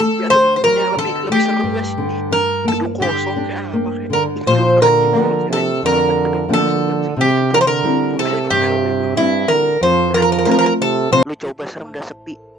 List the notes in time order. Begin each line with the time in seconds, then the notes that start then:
0.00 A3 A4
0.30 D3 C5
0.56 C5
0.64 F#3 A#4
0.97 D3 A4
1.30 A3 G4
1.63 G2
1.98 D3
2.31 D4 A#4
2.65 A#3 A4
3.00 D3 G4
3.36 D4
3.73 A#3
4.10 D3 A#4
4.46 A#2 F3 C5
4.81 D3 A#4
5.14 F3 A#3 D4
5.49 C3 A4
5.83 F2 D3 A#4
6.49 D3 F3 A#3 D4
6.53 A4
7.17 C3
7.21 G4
7.53 D3 A#4
7.58 E3 C5
7.66 D3 A#4
7.84 G3 C4 E4
8.19 C3 A4
8.50 G2 C3 G4
9.16 G2 G3 C4 E4
9.48 D3 A#4
9.81 F2 F3 C5
10.14 F3 A#4
10.22 A#4
10.32 A#4
10.39 A#4
10.45 A3 C4 F4 A#4
10.51 A#4
10.59 A#4
10.66 A#4
10.81 C3 A4
11.11 C3 F3 C5